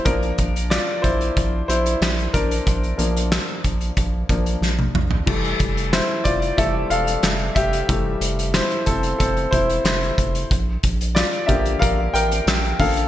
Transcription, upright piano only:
<<
  \new Staff \with { instrumentName = "Upright piano" } { \time 4/4 \key f \major \tempo 4 = 92 <d' bes'>4 <f' d''>8 <e' c''>4 <e' c''>4 <d' bes'>8~ | <d' bes'>2. r4 | r4 <e' c''>8 <f' d''>8 <a' e''>8 <a' f''>4 <g' e''>8~ | <g' e''>4 <e' c''>8 <c' a'>8 <c' a'>8 <e' c''>8 <e' c''>8. r16 |
r4 <f' d''>8 <g' e''>8 <bes' f''>8 <bes' g''>4 <a' f''>8 | }
  \new Staff \with { instrumentName = "Upright piano" } { \clef bass \time 4/4 \key f \major <f bes>4. r2 r8 | r8 <f bes d'>2 <f bes d'>8 r4 | <e g a>8 r4. <e g a>8 r4. | <e g a>4. r2 r8 |
r4. <d f bes>8 r4. <d f bes>8 | }
>>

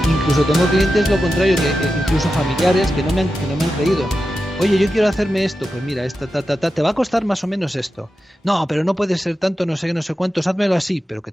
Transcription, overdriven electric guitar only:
\new Staff \with { instrumentName = "Overdriven electric guitar" } { \time 4/4 \key g \mixolydian \tempo 4 = 118 <c g c' e'>4. <c g c' e'>2~ <c g c' e'>8 | <g, d g b d'>4. <g, d g b d'>2~ <g, d g b d'>8 | <g, d g b d'>4. <g, d g b d'>2~ <g, d g b d'>8 | <f a c' f'>4. <f a c' f'>2~ <f a c' f'>8 |
<c e g c' e'>4. <c e g c' e'>8 <f a c' f'>4. <f a c' f'>8 | }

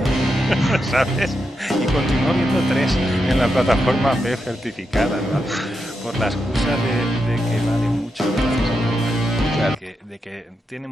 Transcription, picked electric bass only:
\new Staff \with { instrumentName = "Picked electric bass" } { \clef bass \time 4/4 \key c \minor \tempo 4 = 74 c,,8. c,,16 c,,16 c,,8 r8 ees,,16 c,,4 fis,,8~ | fis,,8 c,,8 r2 r8 c,,8 | bes,,8. bes,,16 bes,,16 bes,,8 r8 c,16 bes,,4 ees,8 | }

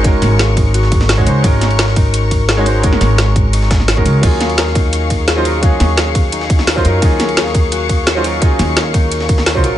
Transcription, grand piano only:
\new Staff \with { instrumentName = "Grand piano" } { \time 4/4 \key ees \minor \tempo 4 = 172 <aes des' ees' ges' bes'>2~ <aes des' ees' ges' bes'>8. r8 <aes des' ees' ges' des''>16 <aes des' ees' ges' c''>8 | <aes des' ees' ges' bes'>2~ <aes des' ees' ges' bes'>8. r8 <aes des' ees' ges' des''>16 <aes des' ees' ges' c''>8 | <aes des' ees' ges' bes'>2~ <aes des' ees' ges' bes'>8. r8 <aes des' ees' ges' bes'>8. | <ges des' ees' f' aes'>2~ <ges des' ees' f' aes'>8. r8 <ges des' ees' f' c''>16 <ges des' ees' f' bes'>8 |
<ges des' ees' aes' f''>2~ <ges des' ees' aes' f''>8. r8 <ges des' ees' f' c''>16 <ges des' ees' f' bes'>8 | <ges des' ees' f' aes'>2~ <ges des' ees' f' aes'>8. r8 <ges des' ees' f' c''>16 <ges des' ees' f' bes'>8 | <ges des' ees' f' aes'>2~ <ges des' ees' f' aes'>8. r8 <ges des' ees' f' c''>16 <ges des' ees' f' bes'>8 | }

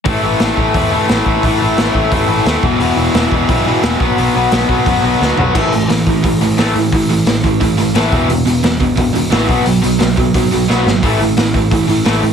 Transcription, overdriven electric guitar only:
\new Staff \with { instrumentName = "Overdriven electric guitar" } { \clef bass \time 4/4 \key b \dorian \tempo 4 = 175 <a, e a>8 <a, e a>8 <a, e a>8 <a, e a>8 <a, e a>8 <a, e a>8 <a, e a>8 <a, e a>8 | <a, e a>8 <a, e a>8 <a, e a>8 <a, e a>8 <a, e a>8 <a, e a>8 <a, e a>8 <e, b, e>8 | <e, b, e>8 <e, b, e>8 <e, b, e>8 <e, b, e>8 <e, b, e>8 <e, b, e>8 <e, b, e>8 <b, fis b>8 | <b, fis b>8 <b, fis b>8 <b, fis b>8 <b, fis b>8 <b, fis b>8 <b, fis b>8 <b, fis b>8 <b, fis b>8 |
<a, e a>8 <a, e>8 <a, e>8 <a, e>8 <a, e>8 <a, e>8 <a, e a>8 <a, e>8 | <a, e>8 <a, e>8 <a, e>8 <a, e>8 <a, e>8 <a, e>8 <a, e a>8 <e, b, e>8 | <e, b,>8 <e, b,>8 <e, b,>8 <e, b,>8 <e, b,>8 <e, b,>8 <e, b, e>8 <b, fis b>8 | <b, fis>8 <b, fis>8 <b, fis>8 <b, fis>8 <b, fis>8 <b, fis>8 <b, fis b>8 <b, fis>8 |
<a, e a>8 <a, e>8 <a, e>8 <a, e>8 <a, e>8 <a, e>8 <a, e a>8 <a, e>8 | }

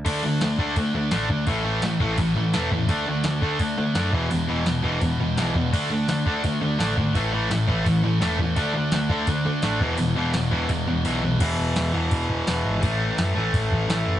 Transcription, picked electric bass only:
\new Staff \with { instrumentName = "Picked electric bass" } { \clef bass \time 4/4 \key d \lydian \tempo 4 = 169 d,8 d,8 d,8 d,8 d,8 d,8 a,,8 d,8 | a,,4 a,,8 a,,8 a,,8 a,,8 e,,8 e,8 | d,8 d,8 d,8 d,8 d,8 d,8 fis,8 e,,8 | e,,4 e,,8 e,,8 e,,8 e,,8 b,,8 e,8 |
d,8 d,8 d,8 d,8 d,8 d,8 a,,8 gis,,8 | a,,4 a,,8 a,,8 a,,8 a,,8 e,,8 e,8 | d,8 d,8 d,8 d,8 d,8 d,8 a,,8 e,,8 | e,,4 e,,8 e,,8 e,,8 e,,8 b,,8 b,,8 |
e,,8 e,,8 e,,8 e,8 e,,4 e,,8 gis,,8 | a,,4 fis,8 a,,8 a,,8 a,,8 a,,8 fis,,8 | }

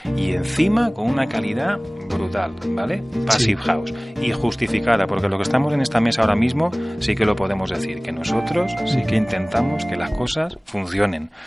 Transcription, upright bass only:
\new Staff \with { instrumentName = "Upright bass" } { \clef bass \time 4/4 \key bes \major \tempo 4 = 117 c,4. g,8 g,8 g,8 r4 | f,4. c,8 c,8 c,8 r4 | c,4. g,8 g,8 g,8 r4 | f,4. c,8 c,8 c,8 r4 |
bes,,2 f,8 f,4 bes,,8 | }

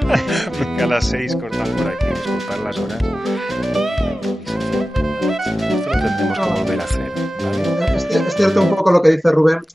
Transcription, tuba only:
\new Staff \with { instrumentName = "Tuba" } { \clef bass \time 2/4 \key e \minor \tempo 4 = 123 c,8 r8 e,4 | a,,8 r8 b,,4 | e,,8 r8 fis,,8 e,,8 | e,,8 r8 b,,4 |
e,,8 r8 a,,4 | d,8 r8 a,,4 | d,8 r8 a,,4 | c,8 r8 g,4 |
c,8 r8 g,4 | }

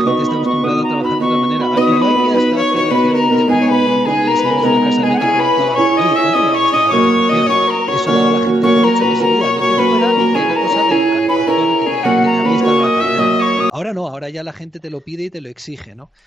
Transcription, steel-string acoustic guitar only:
\new Staff \with { instrumentName = "Steel-string acoustic guitar" } { \time 9/8 \key b \major \tempo 4. = 105 <b dis' fis' b'>4 <b dis' fis' b'>8 <b dis' fis' b'>4 <dis' fis' b'>8 <b dis' fis' b'>4 <b dis' fis' b'>8 | <b dis' fis' b'>4 <b dis' fis' b'>8 <b dis' fis' b'>4 <dis' fis' b'>8 <b dis' fis' b'>4 <b dis' fis' b'>8 | <gis b dis' gis'>4 <gis b dis' gis'>8 <gis b dis' gis'>4 <b dis' gis'>8 <gis b dis' gis'>4 <gis b dis' gis'>8 | <cis' e' gis' cis''>4 <cis' e' gis' cis''>8 <cis' e' gis' cis''>4 <e' gis' cis''>8 <cis' e' gis' cis''>4 <cis' e' gis' cis''>8 |
<fis ais cis' fis'>4 <fis ais cis' fis'>8 <fis ais cis' fis'>4 <ais cis' fis'>8 <fis ais cis' fis'>4 <fis ais cis' fis'>8 | <fis ais cis' fis'>4 <fis ais cis' fis'>8 <fis ais cis' fis'>4 <ais cis' fis'>8 <fis ais cis' fis'>4 <fis ais cis' fis'>8 | <cis' e' gis' cis''>4 <cis' e' gis' cis''>8 <cis' e' gis' cis''>4 <e' gis' cis''>8 <cis' e' gis' cis''>4 <cis' e' gis' cis''>8 | <fis ais cis' fis'>4 <fis ais cis' fis'>8 <fis ais cis' fis'>4 <ais cis' fis'>8 <fis ais cis' fis'>4 <fis ais cis' fis'>8 | }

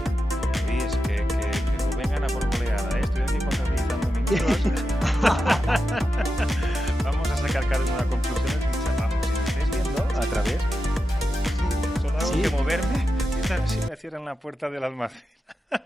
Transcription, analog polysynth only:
\new Staff \with { instrumentName = "Analog polysynth" } { \time 4/4 \key g \dorian \tempo 4 = 121 f'8 e'2.~ e'8 | g'4. r4. e'4~ | e'8 d'2.~ d'8 | f'4. r4. f'4~ |
f'8 e'2.~ e'8 | f'4. r4. d'4~ | d'8 c'2.~ c'8 | }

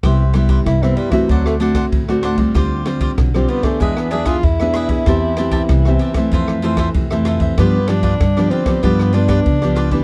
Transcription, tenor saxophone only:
\new Staff \with { instrumentName = "Tenor saxophone" } { \time 4/4 \key c \major \tempo 4 = 95 r4 e'16 c'16 g16 e16 fis16 a16 r4. | r4 r16 c'16 b16 a16 gis16 b16 d'16 f'16 e'4~ | e'2 r2 | b8 d'4 c'8 b8 d'4. | }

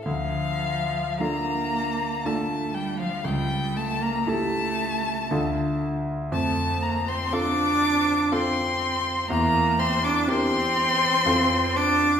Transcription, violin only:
\new Staff \with { instrumentName = "Violin" } { \time 3/4 \key d \minor \tempo 4 = 60 f''4 bes''4 a''8 g''16 f''16 | g''8 a''16 bes''16 a''4. r8 | a''8 bes''16 c'''16 d'''4 c'''4 | bes''8 c'''16 d'''16 c'''4. d'''8 | }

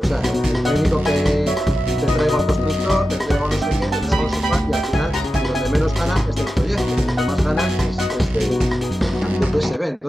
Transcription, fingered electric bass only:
\new Staff \with { instrumentName = "Fingered electric bass" } { \clef bass \time 4/4 \key b \major \tempo 4 = 147 b,,8. b,4 fis,2 r16 | b,,8. b,4 fis,2 r16 | g,,8. g,4 d,2 r16 | cis,8. cis4 gis,,2 r16 |
b,,8. b,4 fis,2 r16 | b,,8. b,4 fis,2 r16 | }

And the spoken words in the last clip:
O sea, el técnico que te traigo al constructor, te traigo a no sé qué, te traigo a no sé cuál, y al final, de donde menos ganan es del proyecto, de donde más ganan es, de, de, ese evento.